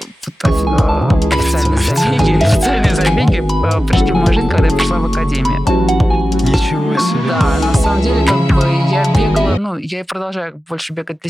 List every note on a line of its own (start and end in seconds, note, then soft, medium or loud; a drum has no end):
0.02 closed hi-hat medium
0.23 closed hi-hat medium
0.43 0.68 C#2 loud
0.43 1.04 E3 loud
0.43 1.05 G#3 medium
0.43 1.05 C#4 medium
0.43 1.06 E4 medium
0.43 0.64 C#6 medium
0.43 kick loud
0.43 closed hi-hat medium
0.47 1.06 G#4 loud
0.67 0.78 B1 loud
0.67 0.85 G#5 medium
0.78 1.02 C#2 loud
0.78 kick medium
0.78 closed hi-hat medium
0.89 1.29 A5 medium
1.00 1.10 C#3 loud
1.08 1.88 C#2 loud
1.08 1.19 E3 medium
1.08 1.20 G#3 medium
1.08 1.21 C#4 medium
1.08 1.21 E4 medium
1.08 1.22 G#4 medium
1.08 kick loud
1.20 2.01 E3 medium
1.20 2.01 G#3 medium
1.20 2.02 C#4 medium
1.20 2.02 E4 medium
1.20 2.03 G#4 medium
1.20 closed hi-hat medium
1.32 1.93 B5 loud
1.32 clap loud
1.32 closed hi-hat medium
1.65 closed hi-hat medium
1.87 2.17 C#3 loud
1.87 closed hi-hat medium
1.97 2.16 A5 medium
1.97 closed hi-hat medium
2.17 2.42 G#1 loud
2.17 2.48 D#3 loud
2.17 2.49 G#3 medium
2.17 2.49 B3 medium
2.17 2.50 D#4 medium
2.17 2.50 G#4 loud
2.17 2.38 G#5 medium
2.17 closed hi-hat medium
2.41 2.52 G#2 loud
2.41 2.59 E5 medium
2.41 closed hi-hat medium
2.50 2.83 G#1 loud
2.50 2.81 D#3 medium
2.50 2.81 G#3 medium
2.50 2.82 B3 medium
2.50 2.82 D#4 medium
2.50 2.83 G#4 medium
2.50 kick medium
2.62 3.03 F#5 medium
2.82 3.19 G#1 loud
2.82 2.92 D#3 medium
2.82 2.93 G#3 medium
2.82 2.94 B3 medium
2.82 2.95 D#4 medium
2.82 2.96 G#4 medium
2.82 kick loud
2.82 closed hi-hat medium
2.90 3.74 D#3 medium
2.90 closed hi-hat medium
2.94 3.75 G#3 medium
2.94 3.75 B3 medium
2.94 3.76 D#4 medium
2.94 3.76 B4 medium
2.94 closed hi-hat medium
3.01 closed hi-hat medium
3.06 3.47 G#5 medium
3.06 clap loud
3.06 closed hi-hat medium
3.17 3.27 D#3 loud
3.28 3.62 G#1 loud
3.28 kick medium
3.49 3.68 B5 medium
3.49 closed hi-hat medium
3.61 3.78 G#2 loud
3.71 closed hi-hat medium
3.77 3.92 G#1 loud
3.91 4.25 F#1 loud
3.91 4.52 F#3 loud
3.91 4.53 A3 medium
3.91 4.53 C#4 medium
3.91 4.54 F#4 medium
3.91 4.11 F#5 medium
3.91 kick loud
3.91 closed hi-hat medium
3.95 4.54 A4 loud
4.15 4.33 G#5 medium
4.26 4.49 F#1 loud
4.26 kick loud
4.26 closed hi-hat medium
4.36 4.77 A5 medium
4.48 4.58 F#2 loud
4.56 5.63 F#1 loud
4.56 4.66 F#3 medium
4.56 4.67 A3 medium
4.56 4.68 C#4 medium
4.56 4.69 F#4 medium
4.56 kick loud
4.60 4.70 A4 medium
4.68 5.48 F#3 medium
4.68 5.49 A3 medium
4.68 5.49 C#4 medium
4.68 5.50 F#4 medium
4.68 5.50 G#4 medium
4.68 closed hi-hat medium
4.80 5.41 C#6 medium
4.80 clap loud
4.80 closed hi-hat medium
5.13 closed hi-hat medium
5.35 closed hi-hat medium
5.45 5.63 B5 medium
5.45 closed hi-hat medium
5.65 5.99 A1 loud
5.65 5.97 F#3 loud
5.65 5.97 A3 medium
5.65 5.98 C#4 medium
5.65 5.98 E4 medium
5.65 5.99 F#4 loud
5.65 5.85 A5 medium
5.65 closed hi-hat medium
5.65 riser medium
5.88 6.07 F#5 medium
5.88 closed hi-hat medium
5.98 6.52 A1 loud
5.98 6.29 F#3 medium
5.98 6.29 A3 medium
5.98 6.30 C#4 medium
5.98 6.30 E4 medium
5.98 6.31 F#4 medium
5.98 kick medium
6.10 6.51 G#5 medium
6.30 6.41 F#3 medium
6.30 6.42 A3 medium
6.30 6.43 C#4 medium
6.30 6.43 E4 medium
6.30 6.44 F#4 medium
6.30 closed hi-hat medium
6.39 7.22 F#3 medium
6.39 7.23 A3 medium
6.39 closed hi-hat medium
6.44 7.23 C#4 medium
6.44 7.24 E4 medium
6.44 7.24 F#4 medium
6.44 closed hi-hat medium
6.54 6.95 A5 medium
6.54 kick loud
6.54 snare medium
6.97 7.16 C#6 medium
7.39 7.64 C#2 loud
7.39 8.00 E3 medium
7.39 8.01 G#3 medium
7.39 9.58 G#3 medium
7.39 9.13 C#4 medium
7.39 8.01 C#4 medium
7.39 8.02 E4 medium
7.39 8.02 G#4 loud
7.39 9.13 E5 medium
7.39 7.59 C#6 medium
7.39 kick loud
7.39 closed hi-hat medium
7.39 crash loud
7.62 7.73 B1 loud
7.62 7.81 G#5 medium
7.62 closed hi-hat medium
7.74 8.29 C#2 loud
7.74 kick loud
7.74 closed hi-hat medium
7.84 8.25 A5 medium
8.04 8.15 E3 medium
8.04 8.16 G#3 medium
8.04 8.17 C#4 medium
8.04 8.17 E4 medium
8.04 8.18 G#4 medium
8.16 8.96 E3 medium
8.16 8.97 G#3 medium
8.16 8.97 C#4 medium
8.16 8.98 E4 medium
8.20 8.98 G#4 medium
8.28 8.48 C#3 medium
8.28 8.89 B5 loud
8.28 clap loud
8.28 closed hi-hat medium
8.49 9.12 C#3 loud
8.49 kick loud
8.61 closed hi-hat medium
8.93 9.11 A5 medium
9.04 closed hi-hat medium
9.13 9.49 G#1 loud
9.13 9.44 D#3 loud
9.13 9.45 G#3 medium
9.13 9.45 B3 medium
9.13 9.58 B3 medium
9.13 9.46 D#4 medium
9.13 9.46 G#4 loud
9.13 9.58 D#5 medium
9.13 9.33 G#5 medium
9.13 kick loud
9.13 closed hi-hat medium
9.36 9.55 E5 medium
9.36 closed hi-hat medium
9.46 9.58 G#2 loud
9.46 9.58 D#3 medium
9.46 9.58 G#3 medium
9.46 9.58 B3 medium
9.46 9.58 D#4 medium
9.46 9.58 G#4 medium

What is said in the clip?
Вот, э, официальные забеги, да. официальные забеги э, пришли в мою жизнь, когда я пришла в академию. Ничего себе. Да, на самом деле, как бы я бегала, ну, я и продолжаю больше бегать для